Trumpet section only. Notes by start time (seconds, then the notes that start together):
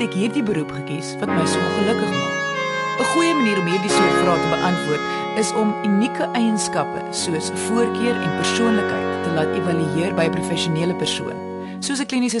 Already playing: A#4
1.27 G#4
2.11 C#5
2.54 C5
2.97 C5
3.68 G#4
3.90 G#4
7.19 F#4